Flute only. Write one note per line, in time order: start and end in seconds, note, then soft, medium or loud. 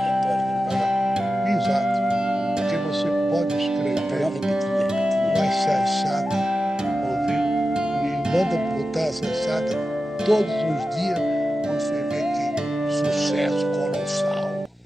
0.00 0.73 G5 medium
0.74 1.21 G5 medium
1.20 2.63 F5 loud
2.62 3.65 D5 medium
4.46 4.94 D5 medium
4.92 5.41 E5 medium
5.39 6.12 G5 loud
6.11 6.28 F5 medium
6.26 6.36 A5 medium
6.35 6.81 G5 medium
6.83 8.41 F5 medium
8.40 8.49 G5 medium
8.47 8.57 F5 medium
8.56 8.67 E5 medium
8.65 8.74 F5 medium
9.26 9.75 C5 medium
9.73 10.44 D5 medium
10.47 10.71 E5 medium
10.70 10.81 F5 medium
10.80 10.89 G5 soft
10.87 10.97 F5 medium
10.95 11.03 E5 soft
11.02 11.19 F5 medium
11.17 11.57 E5 medium
11.57 11.68 E5 soft
11.66 12.15 D5 medium
12.14 12.52 F5 medium
12.53 12.60 E5 medium
12.59 13.31 D5 medium
13.30 13.53 C5 medium
13.51 13.95 B4 medium
13.97 14.56 D5 medium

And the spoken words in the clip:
retórica, né? É. Exato. Porque você pode escrever. Napoleão repetia, repetia. Uma chachada, ouviu? E manda botar essa chachada todos os dias, você vê que sucesso colossal.